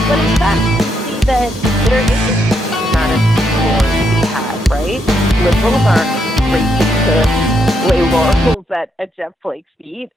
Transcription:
Already playing: picked electric bass A1, overdriven electric guitar A2 A3, lead electric guitar F#4 F#5
0.15 lead electric guitar E4 E5
0.26 snare
0.36 picked electric bass E2, overdriven electric guitar E3 E4, kick, open hi-hat
0.57 picked electric bass A1, overdriven electric guitar A2
0.80 snare, open hi-hat
1.22 kick, open hi-hat
1.64 picked electric bass G1, overdriven electric guitar G2 G3, snare, open hi-hat
1.85 picked electric bass A1, overdriven electric guitar A2 A3, kick
1.97 snare
2.06 picked electric bass A1, overdriven electric guitar A2 A3, kick, crash
2.28 picked electric bass A1, overdriven electric guitar A2
2.51 snare, open hi-hat
2.63 snare
2.73 lead electric guitar F#4 F#5
2.94 picked electric bass C2, overdriven electric guitar C3 C4, kick, open hi-hat
3.14 picked electric bass A1, overdriven electric guitar A2, lead electric guitar E4 E5
3.36 picked electric bass A1, overdriven electric guitar A2 A3, lead electric guitar D4 D5, snare, open hi-hat
3.57 lead electric guitar C4 C5
3.79 picked electric bass E2, overdriven electric guitar E3 E4, lead electric guitar E4 E5, kick, open hi-hat
4.00 picked electric bass A1, overdriven electric guitar A2
4.23 snare, open hi-hat
4.66 kick, open hi-hat
5.08 picked electric bass G1, overdriven electric guitar G2 G3, snare, open hi-hat
5.30 picked electric bass A1, overdriven electric guitar A2 A3, kick
5.51 picked electric bass A1, overdriven electric guitar A2 A3, lead electric guitar D4 D5, kick, open hi-hat
5.73 picked electric bass A1, overdriven electric guitar A2, lead electric guitar C4 C5
5.96 snare, open hi-hat
6.17 lead electric guitar E4 E5
6.37 picked electric bass C2, overdriven electric guitar C3 C4, lead electric guitar C4 C5, kick
6.59 picked electric bass A1, overdriven electric guitar A2
6.80 picked electric bass A1, overdriven electric guitar A2 A3, lead electric guitar D4 D5, snare, open hi-hat
7.23 picked electric bass E2, overdriven electric guitar E3 E4, lead electric guitar C4 C5, kick, open hi-hat
7.45 picked electric bass A1, overdriven electric guitar A2
7.68 snare, open hi-hat
7.79 snare
7.88 picked electric bass C2, overdriven electric guitar C3 C4, kick
8.11 open hi-hat
8.31 picked electric bass E2, overdriven electric guitar E3 E4, kick

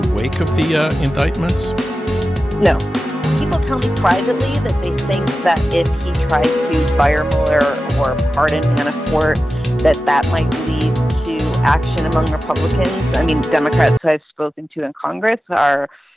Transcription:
0.03 supersaw synth C#3 F#3 A3 F#4, soft synth lead F#4, kick, closed hi-hat
0.18 analog synth bass F#1, closed hi-hat
0.32 analog synth bass F#1, closed hi-hat
0.47 analog synth bass F#1, closed hi-hat
0.62 snare, closed hi-hat
0.76 closed hi-hat
0.90 analog synth bass C#2, soft synth lead G#4, kick, open hi-hat
1.05 analog synth bass F#1, closed hi-hat
1.20 kick, closed hi-hat
1.35 analog synth bass F#1, closed hi-hat
1.49 analog synth bass F#1, soft synth lead A4, kick, closed hi-hat
1.64 analog synth bass F#1, closed hi-hat
1.78 snare, closed hi-hat
1.93 closed hi-hat
2.07 analog synth bass F#1, open hi-hat
2.22 analog synth bass F#1, closed hi-hat
2.36 supersaw synth D#3 G#3 C4, soft synth lead G#4, kick, closed hi-hat
2.51 analog synth bass G#1, closed hi-hat
2.65 analog synth bass G#1, kick, closed hi-hat
2.80 analog synth bass G#1, closed hi-hat
2.95 snare, closed hi-hat
3.09 closed hi-hat
3.23 analog synth bass D#2, soft synth lead G#4, open hi-hat
3.38 analog synth bass G#1, closed hi-hat
3.53 kick, closed hi-hat
3.67 analog synth bass G#1, closed hi-hat
3.82 analog synth bass G#1, soft synth lead A#4, closed hi-hat
3.97 analog synth bass G#1, closed hi-hat
4.11 snare, closed hi-hat
4.26 closed hi-hat
4.40 analog synth bass G#1, open hi-hat
4.55 analog synth bass G#1, closed hi-hat
4.69 supersaw synth E3 C#4 G#4, soft synth lead G#4, kick, closed hi-hat
4.84 analog synth bass C#2, closed hi-hat
4.98 analog synth bass C#2, closed hi-hat
5.13 analog synth bass C#2, closed hi-hat
5.27 snare, closed hi-hat
5.42 closed hi-hat
5.56 analog synth bass G#1, soft synth lead G#4, kick, open hi-hat
5.71 analog synth bass C#2, closed hi-hat
5.86 kick, closed hi-hat
6.01 analog synth bass C#2, closed hi-hat
6.15 analog synth bass C#2, soft synth lead B4, kick, closed hi-hat
6.29 analog synth bass C#2, closed hi-hat
6.44 snare, closed hi-hat
6.59 closed hi-hat
6.73 analog synth bass C#2, open hi-hat
6.88 analog synth bass C#2, closed hi-hat
7.02 supersaw synth B3, soft synth lead C#5, kick, closed hi-hat
7.17 analog synth bass E1, closed hi-hat
7.31 analog synth bass E1, kick, closed hi-hat
7.46 analog synth bass E1, closed hi-hat
7.61 snare, closed hi-hat
7.75 closed hi-hat
7.90 analog synth bass B1, soft synth lead D5, kick, open hi-hat
8.04 analog synth bass E1, closed hi-hat
8.19 kick, closed hi-hat
8.33 analog synth bass E1, closed hi-hat
8.48 analog synth bass E2, soft synth lead D5, closed hi-hat
8.63 analog synth bass B1, closed hi-hat
8.77 snare, closed hi-hat
8.92 closed hi-hat
9.06 analog synth bass E1, open hi-hat
9.21 analog synth bass E1, closed hi-hat
9.35 supersaw synth D3 A3 B3 F#4, soft synth lead F#4, kick, closed hi-hat
9.50 analog synth bass B1, closed hi-hat
9.64 analog synth bass B1, closed hi-hat
9.79 analog synth bass B1, closed hi-hat
9.94 closed hi-hat
10.08 closed hi-hat
10.23 analog synth bass F#1, soft synth lead G#4, open hi-hat
10.37 analog synth bass B1, closed hi-hat
10.52 snare, closed hi-hat
10.66 analog synth bass B1, closed hi-hat
10.81 analog synth bass B1, soft synth lead A4, closed hi-hat
10.96 analog synth bass B1, closed hi-hat
11.10 kick, closed hi-hat
11.25 closed hi-hat
11.39 analog synth bass B1, open hi-hat
11.54 analog synth bass B1, closed hi-hat
11.68 soft synth lead G#4, kick, closed hi-hat
11.83 analog synth bass B1, closed hi-hat
11.98 analog synth bass B1, closed hi-hat
12.12 analog synth bass B1, closed hi-hat
12.26 kick, closed hi-hat
12.41 closed hi-hat
12.55 analog synth bass F#1, soft synth lead G#4, open hi-hat
12.71 analog synth bass B1, closed hi-hat
12.85 snare, closed hi-hat
13.00 analog synth bass B1, closed hi-hat
13.14 analog synth bass B1, soft synth lead A4, closed hi-hat
13.29 analog synth bass B1, closed hi-hat
13.43 closed hi-hat
13.58 closed hi-hat
13.72 analog synth bass B1, open hi-hat
13.87 analog synth bass B1, closed hi-hat

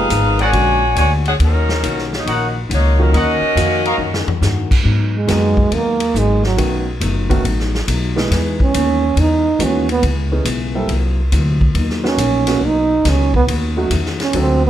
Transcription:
Already playing: grand piano B3 D#4, saxophone section D#4 G#4 B4 F5
0.10 upright bass G#1, hollow-body jazz guitar F3 B3 D#4 G#4, kick, hi-hat pedal, ride
0.39 saxophone section F#4 C#5 D5 G#5, trumpet section G#4 A#4 D5 F#5, ride
0.53 upright bass A#1, hollow-body jazz guitar A#2 G#3 D4 F#4, grand piano D3 G#3 A#3 C#4 F#4, kick, ride
0.96 upright bass D2, hollow-body jazz guitar A#2 G#3, saxophone section F#4 C#5 D5 G#5, kick, hi-hat pedal, ride
1.00 hollow-body jazz guitar D4 F#4
1.25 saxophone section D4 G#4 C#5 F#5, ride
1.40 upright bass D#2, hollow-body jazz guitar D#3 A#3 C#4, saxophone section F#3 C#4 D#4 A#4, kick, ride
1.44 hollow-body jazz guitar F#4
1.69 snare
1.83 upright bass B1, hollow-body jazz guitar D#3 A#3 C#4 F#4, kick, hi-hat pedal, ride
1.98 snare
2.13 saxophone section D#4 C#5, snare
2.17 saxophone section A#3 F#4
2.26 upright bass A#1, hollow-body jazz guitar D#3 A#3 C#4 F#4, trumpet section A#4 C#5 D#5 F#5, kick, ride
2.69 upright bass C#2, hollow-body jazz guitar D#3 A#3 C#4 F#4, kick, hi-hat pedal, ride
2.73 saxophone section A#3 D#4 F#4 C#5
2.99 grand piano D#3 F#3 A#3 C#4 F4, saxophone section F#3 C#4 D#4 A#4
3.12 upright bass D#2, hollow-body jazz guitar D#3 A#3 C#4 F#4, saxophone section C#4 F#4 A#4 D#5, trumpet section A#4 C#5 D#5 F#5, kick, ride
3.41 muted upright bass stroke
3.56 upright bass F2, hollow-body jazz guitar D#3 A#3 C#4 F#4, grand piano D#3 A#3 C#4 F#4 F5, kick, hi-hat pedal, ride
3.85 trumpet section A#4 C#5 D#5 F5, ride
3.98 upright bass F#2, hollow-body jazz guitar D#3 A#3 C#4
4.02 hollow-body jazz guitar F#4
4.14 snare
4.27 muted upright bass stroke, floor tom
4.41 upright bass G2, hollow-body jazz guitar D#3 A#3 C#4 F#4, snare, hi-hat pedal
4.71 kick, crash
4.83 hollow-body jazz guitar G#2 F#3 B3 D#4, upright bass G#2, kick
5.17 trombone G#3
5.26 upright bass F#2, hollow-body jazz guitar G#2 F#3 B3 D#4, grand piano D#3 G#3 A#3 B3 F#4, kick, snare, hi-hat pedal, ride
5.57 kick
5.70 upright bass D#2, hollow-body jazz guitar G#2 F#3 B3 D#4, kick, ride
5.75 trombone A#3
6.00 ride
6.13 upright bass G#1, hollow-body jazz guitar G#2 F#3 B3 D#4, kick, hi-hat pedal
6.18 trombone G#3
6.44 trombone F#3, snare
6.57 upright bass B1, hollow-body jazz guitar B2 F#3 A3 D#4, grand piano D#3 A3 B3 C#4 F#4, kick, ride
7.00 upright bass F#1, hollow-body jazz guitar B2 F#3 A3 D#4, kick, hi-hat pedal, ride
7.29 grand piano D#3 A3 B3 C#4 F#4, kick, ride
7.44 upright bass A1, hollow-body jazz guitar B2 F#3 A3 D#4, kick, ride
7.60 snare
7.75 snare
7.88 upright bass B1, hollow-body jazz guitar B2 F#3 A3 D#4, kick, hi-hat pedal, ride
8.16 grand piano E3 G#3 B3 D#4 G#4, snare
8.30 upright bass E2, hollow-body jazz guitar E3 G#3 B3 D#4, kick, snare, ride
8.60 trombone C#4, kick
8.74 upright bass D#2, hollow-body jazz guitar E3 G#3 B3 D#4, kick, hi-hat pedal, ride
9.16 upright bass E2, hollow-body jazz guitar E3 G#3 B3 D#4, trombone D#4, kick, ride
9.59 upright bass D#2, hollow-body jazz guitar E3 G#3 B3 D#4, grand piano E3 G#3 B3 D#4 F#4, kick, hi-hat pedal, ride
9.64 trombone C#4
9.89 trombone B3, ride
10.02 upright bass C#2, hollow-body jazz guitar C#3 G#3 B3 E4, kick, ride
10.32 grand piano E3 B3 C#4 D#4 G#4
10.45 upright bass B1, hollow-body jazz guitar C#3 G#3 B3 E4, kick, hi-hat pedal, ride
10.75 grand piano G3 A#3 C4 E4 A4
10.88 upright bass C2, hollow-body jazz guitar C3 F#3 A#3, kick, ride
10.92 hollow-body jazz guitar E4
11.32 upright bass D2, hollow-body jazz guitar C3 F#3 A#3 E4, kick, hi-hat pedal, ride
11.61 kick
11.75 upright bass D#2, hollow-body jazz guitar B2 F#3 A#3, kick, ride
11.79 hollow-body jazz guitar D#4
11.90 snare
12.03 grand piano A#3 B3 C#4 D#4 F#4, trombone C#4, snare
12.18 upright bass A#1, hollow-body jazz guitar B2 F#3 A#3 D#4, kick, hi-hat pedal, ride
12.47 grand piano A#3 B3 C#4 D#4 F#4, snare, ride
12.61 upright bass B1, hollow-body jazz guitar B2 F#3 A#3 D#4, kick
12.66 trombone D#4
13.05 upright bass C#2, hollow-body jazz guitar B2 F#3 A#3 D#4, kick, snare, hi-hat pedal, ride
13.09 trombone C#4
13.34 trombone B3, kick
13.48 upright bass D#2, hollow-body jazz guitar D#3 A3 C#4 F#4, kick, ride
13.77 grand piano F#3 A3 C#4 D#4 F#4
13.90 upright bass E2, hollow-body jazz guitar D#3 A3 C#4 F#4, kick, hi-hat pedal, ride
14.06 snare
14.20 trombone C#4, snare, ride
14.33 upright bass D2, hollow-body jazz guitar D3 G#3 C4, grand piano F#3 A3 C4 D4 A4, kick, ride
14.37 trombone C4, hollow-body jazz guitar F#4
14.66 trombone B3

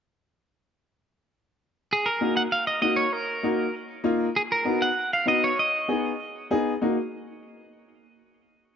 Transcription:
1.93 clean electric guitar G#4
2.06 clean electric guitar A#4
2.21 upright piano A#3 D#4 F#4
2.37 clean electric guitar F#5
2.52 clean electric guitar F5
2.67 clean electric guitar D#5
2.82 upright piano A#3 D#4 F#4, clean electric guitar D#5
2.96 clean electric guitar C#5
3.13 clean electric guitar A#4
3.43 upright piano A#3 D#4 F#4
4.04 upright piano A#3 D#4 F4
4.36 clean electric guitar G#4
4.52 clean electric guitar A#4
4.65 upright piano B3 D#4 F#4
4.82 clean electric guitar F#5
5.13 clean electric guitar F5
5.26 upright piano B3 D#4 F#4, clean electric guitar D#5
5.44 clean electric guitar C#5
5.59 clean electric guitar D#5
5.88 upright piano B3 D#4 G#4
6.51 upright piano B3 D#4 G#4
6.81 upright piano A#3 D#4 F#4

